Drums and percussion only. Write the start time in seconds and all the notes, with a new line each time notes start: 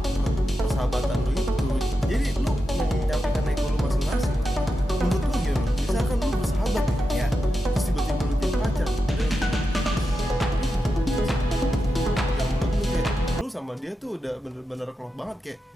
0.04 open hi-hat
0.15 closed hi-hat
0.26 kick, closed hi-hat
0.37 closed hi-hat
0.48 open hi-hat
0.59 closed hi-hat
0.70 kick, closed hi-hat
0.82 closed hi-hat
0.93 open hi-hat
1.04 closed hi-hat
1.15 kick, closed hi-hat
1.26 closed hi-hat
1.37 open hi-hat
1.48 closed hi-hat
1.59 kick, closed hi-hat
1.70 closed hi-hat
1.81 open hi-hat
1.92 closed hi-hat
2.03 kick, closed hi-hat
2.14 open hi-hat
2.25 open hi-hat
2.36 closed hi-hat
2.47 kick, closed hi-hat
2.58 closed hi-hat
2.69 open hi-hat
2.80 closed hi-hat
2.91 kick, closed hi-hat
3.02 closed hi-hat
3.13 open hi-hat
3.24 closed hi-hat
3.35 kick, closed hi-hat
3.46 closed hi-hat
3.57 open hi-hat
3.68 closed hi-hat
3.79 kick, closed hi-hat
3.90 closed hi-hat
4.01 open hi-hat
4.12 closed hi-hat
4.23 kick, closed hi-hat
4.34 closed hi-hat
4.45 open hi-hat
4.56 closed hi-hat
4.67 kick, closed hi-hat
4.78 closed hi-hat
4.89 open hi-hat
5.00 closed hi-hat
5.11 kick, closed hi-hat
5.23 closed hi-hat
5.33 open hi-hat
5.45 closed hi-hat
5.56 kick, closed hi-hat
5.67 open hi-hat
5.78 open hi-hat
5.89 closed hi-hat
6.00 kick, closed hi-hat
6.11 closed hi-hat
6.22 open hi-hat
6.33 closed hi-hat
6.44 kick, closed hi-hat
6.55 closed hi-hat
6.66 open hi-hat
6.77 closed hi-hat
6.88 kick, closed hi-hat
6.99 closed hi-hat
7.10 open hi-hat
7.21 closed hi-hat
7.32 kick, closed hi-hat
7.43 closed hi-hat
7.54 open hi-hat
7.65 closed hi-hat
7.76 kick, closed hi-hat
7.87 closed hi-hat
7.98 open hi-hat
8.09 closed hi-hat
8.20 kick, closed hi-hat
8.31 closed hi-hat
8.42 open hi-hat
8.53 closed hi-hat
8.64 kick, closed hi-hat
8.76 closed hi-hat
8.86 open hi-hat
8.98 closed hi-hat
9.09 kick, snare, closed hi-hat
9.20 snare, open hi-hat
9.31 snare, open hi-hat
9.42 snare, closed hi-hat
9.53 kick, snare, closed hi-hat
9.64 closed hi-hat
9.75 snare, open hi-hat
9.86 snare, closed hi-hat
9.97 kick, closed hi-hat, crash
10.08 closed hi-hat
10.19 open hi-hat
10.30 closed hi-hat
10.41 kick, clap, closed hi-hat
10.52 closed hi-hat
10.63 open hi-hat
10.74 closed hi-hat
10.85 kick, closed hi-hat
10.96 closed hi-hat
11.07 open hi-hat, high conga
11.18 closed hi-hat
11.29 kick, clap, closed hi-hat
11.40 closed hi-hat
11.51 open hi-hat
11.62 closed hi-hat, high conga
11.73 kick, closed hi-hat
11.84 closed hi-hat
11.95 open hi-hat
12.07 closed hi-hat
12.17 kick, clap, closed hi-hat
12.29 closed hi-hat
12.40 open hi-hat
12.51 closed hi-hat
12.62 kick, closed hi-hat
12.73 open hi-hat
12.84 open hi-hat
12.95 closed hi-hat
13.06 kick, clap, closed hi-hat
13.17 closed hi-hat
13.28 open hi-hat